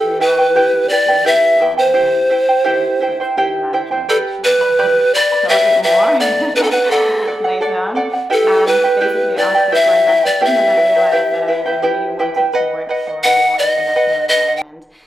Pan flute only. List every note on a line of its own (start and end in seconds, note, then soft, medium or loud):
0.00 0.17 A4 medium
0.21 0.90 B4 medium
0.89 1.28 D5 medium
1.27 1.73 E5 medium
1.79 3.16 C5 medium
4.09 4.17 A4 medium
4.44 5.16 B4 medium
5.14 5.48 D5 medium
5.49 5.82 E5 medium
5.83 6.17 E5 medium
6.20 6.53 D5 medium
6.56 6.65 B4 medium
6.63 6.72 A4 medium
6.71 6.92 B4 medium
6.91 7.61 A4 medium
8.33 8.68 A4 medium
8.67 9.37 B4 medium
9.37 9.76 D5 medium
9.74 10.27 E5 medium
10.26 10.43 D5 medium
10.45 11.81 E5 medium
13.23 13.56 F#5 loud
13.59 14.25 D#5 medium
14.29 14.55 D#5 medium
14.57 14.62 G5 medium